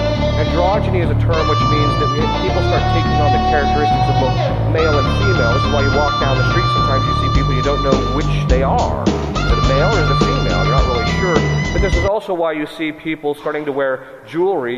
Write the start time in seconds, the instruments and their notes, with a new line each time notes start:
Already playing: picked electric bass A1, distorted electric guitar D2 A2, lead electric guitar D4
0.16 picked electric bass D1, distorted electric guitar D2 A2
0.45 picked electric bass D1, distorted electric guitar D2 A2
0.74 picked electric bass D1, distorted electric guitar D2 A2
1.02 picked electric bass D1, distorted electric guitar D2 A2
1.31 distorted electric guitar D2 A2, lead electric guitar D5
1.60 picked electric bass A1, distorted electric guitar D2 B2
1.89 distorted electric guitar D2 B2
2.18 picked electric bass A1, distorted electric guitar D2 A2, lead electric guitar A4
2.34 lead electric guitar D4
2.46 picked electric bass D1, distorted electric guitar D2 A2, lead electric guitar F4
2.76 picked electric bass D1, distorted electric guitar D2 A2, lead electric guitar F#4
3.04 picked electric bass D1, distorted electric guitar D2 A2
3.33 picked electric bass D1, distorted electric guitar D2 A2
3.62 distorted electric guitar D2 A2
3.91 picked electric bass A1, distorted electric guitar D2 B2
4.19 distorted electric guitar D2 B2
4.47 picked electric bass A1, distorted electric guitar D2 A2
4.76 picked electric bass D1, distorted electric guitar D2 A2, lead electric guitar F5
4.93 lead electric guitar D5
5.05 picked electric bass D1, distorted electric guitar D2 A2, lead electric guitar C5
5.22 lead electric guitar F5
5.34 picked electric bass D1, distorted electric guitar D2 A2, lead electric guitar F5
5.52 lead electric guitar D5
5.63 picked electric bass D1, distorted electric guitar D2 A2, lead electric guitar C5
5.79 lead electric guitar F5
5.92 distorted electric guitar D2 A2, lead electric guitar F5
6.08 lead electric guitar D5
6.20 picked electric bass A1, distorted electric guitar D2 B2, lead electric guitar C5
6.36 lead electric guitar F5
6.48 distorted electric guitar D2 B2, lead electric guitar D5
6.77 picked electric bass A1, distorted electric guitar D2 A2
7.05 picked electric bass D1, distorted electric guitar D2 A2
7.34 picked electric bass G1, distorted electric guitar G2 D3, kick, closed hi-hat
7.62 picked electric bass G1, distorted electric guitar G2 D3, closed hi-hat
7.91 picked electric bass G1, distorted electric guitar G2 D3, snare, closed hi-hat
8.20 distorted electric guitar G2 D3, closed hi-hat
8.48 picked electric bass D1, distorted electric guitar G2 E3, kick, closed hi-hat
8.77 distorted electric guitar G2 E3, closed hi-hat
9.06 picked electric bass D2, distorted electric guitar G2 D3, snare, closed hi-hat
9.21 snare
9.35 picked electric bass G1, distorted electric guitar G2 D3, lead electric guitar F5, closed hi-hat
9.50 lead electric guitar D5, kick
9.63 picked electric bass G1, distorted electric guitar G2 D3, lead electric guitar D5, kick, closed hi-hat
9.79 lead electric guitar F5
9.92 picked electric bass G1, distorted electric guitar G2 D3, lead electric guitar F5, closed hi-hat
10.08 lead electric guitar D5
10.21 picked electric bass G1, distorted electric guitar G2 D3, lead electric guitar D5, snare, closed hi-hat
10.36 lead electric guitar F5
10.49 distorted electric guitar G2 D3, lead electric guitar F5, closed hi-hat
10.66 lead electric guitar D5
10.78 picked electric bass D1, distorted electric guitar G2 E3, lead electric guitar D5, kick, closed hi-hat
10.95 lead electric guitar F5
11.06 distorted electric guitar G2 E3, lead electric guitar B5, closed hi-hat
11.35 picked electric bass D2, distorted electric guitar G2 D3, snare, closed hi-hat
11.63 picked electric bass E1, distorted electric guitar G2 D3, closed hi-hat
11.78 kick
11.92 picked electric bass D1, distorted electric guitar D2 A2, kick, closed hi-hat